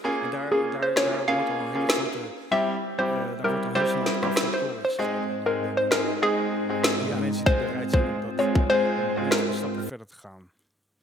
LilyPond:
<<
  \new Staff \with { instrumentName = "Synth pluck" } { \time 4/4 \key aes \major \tempo 4 = 97 r8. aes'16 r16 c''16 des''16 r16 f''8. r4 r16 | e''8 r16 c''16 r8 bes'16 r16 c''8. r8 c''16 r16 c''16 | r8. bes'16 r16 c''16 bes'16 r16 aes'8. r4 r16 | c''8 r16 c''16 r8 des''16 r16 c''8. r16 bes'8. r16 | }
  \new Staff \with { instrumentName = "Analog synth pad" } { \time 4/4 \key aes \major << { r1 | r1 | <ees' ees''>1 | <f' c''>1 | } \\ { r1 | r1 | <aes, aes c'>1~ | <aes, aes c'>1 | } >> }
  \new Staff \with { instrumentName = "Grand piano" } { \time 4/4 \key aes \major <bes des' f' aes'>16 r8 <bes des' f' aes'>16 r8 <bes des' f' aes'>16 r16 <bes des' f' aes'>8. <bes des' f' aes'>16 r4 | <g c' e' g'>16 r8 <g c' e' g'>16 r8 <g c' e' g'>16 r16 <g c' e' g'>8. <g c' e' g'>16 r4 | <aes c' ees' aes'>16 r8 <aes c' ees' aes'>16 r8 <aes c' ees' aes'>16 r16 <aes c' ees' aes'>8. <aes c' ees' aes'>16 r4 | <aes c' f' aes'>16 r8 <aes c' f' aes'>16 r8 <aes c' f' aes'>16 r16 <aes c' f' aes'>8. <aes c' f' aes'>16 r4 | }
  \new DrumStaff \with { instrumentName = "Drums" } \drummode { \time 4/4 r4 r8 <ss sn>8 r4 <ss sn>4 | r4 r4 r8 sn16 ss16 <ss sn>4 | r4 r8 <ss sn>8 r4 <ss sn>4 | bd8. bd16 r8. bd16 r4 <ss sn>4 | }
>>